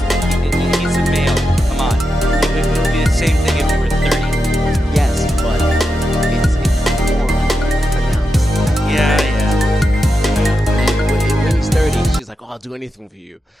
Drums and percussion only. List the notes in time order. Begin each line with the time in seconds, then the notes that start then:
0.10 snare, closed hi-hat
0.22 closed hi-hat
0.31 closed hi-hat
0.52 closed hi-hat
0.73 snare, closed hi-hat
0.85 high woodblock
0.94 closed hi-hat
1.06 closed hi-hat
1.16 closed hi-hat
1.27 snare
1.37 snare, closed hi-hat
1.48 mid tom
1.58 kick, closed hi-hat, crash
1.79 closed hi-hat
1.91 kick, closed hi-hat
2.00 closed hi-hat
2.21 closed hi-hat
2.43 snare, closed hi-hat
2.64 closed hi-hat
2.75 closed hi-hat
2.85 closed hi-hat
3.06 kick, closed hi-hat, high woodblock
3.27 kick, closed hi-hat, crash
3.48 snare, closed hi-hat
3.60 closed hi-hat
3.69 closed hi-hat
3.90 closed hi-hat
4.12 snare, closed hi-hat
4.23 high woodblock
4.33 closed hi-hat
4.44 closed hi-hat
4.54 closed hi-hat
4.75 kick, closed hi-hat
4.96 kick, closed hi-hat, crash
5.17 closed hi-hat
5.29 kick, closed hi-hat
5.38 closed hi-hat
5.60 closed hi-hat
5.81 snare, closed hi-hat
6.02 closed hi-hat
6.13 closed hi-hat
6.23 closed hi-hat
6.44 kick, closed hi-hat, high woodblock
6.65 kick, closed hi-hat, crash
6.86 snare, closed hi-hat
6.98 closed hi-hat
7.07 closed hi-hat
7.29 closed hi-hat
7.50 snare, closed hi-hat
7.62 high woodblock
7.71 closed hi-hat
7.83 closed hi-hat
7.92 closed hi-hat
8.13 kick, closed hi-hat
8.34 kick, closed hi-hat, crash
8.56 closed hi-hat
8.67 kick, closed hi-hat
8.76 closed hi-hat
8.98 closed hi-hat
9.19 snare, closed hi-hat
9.40 closed hi-hat
9.51 closed hi-hat
9.61 closed hi-hat
9.82 kick, closed hi-hat, high woodblock
10.03 kick, closed hi-hat, crash
10.24 snare, closed hi-hat
10.36 closed hi-hat
10.45 closed hi-hat
10.66 closed hi-hat
10.88 snare, closed hi-hat
10.99 high woodblock
11.09 closed hi-hat
11.20 closed hi-hat
11.30 closed hi-hat
11.51 kick, closed hi-hat
11.72 kick, closed hi-hat, crash
11.93 closed hi-hat
12.05 kick, closed hi-hat
12.14 closed hi-hat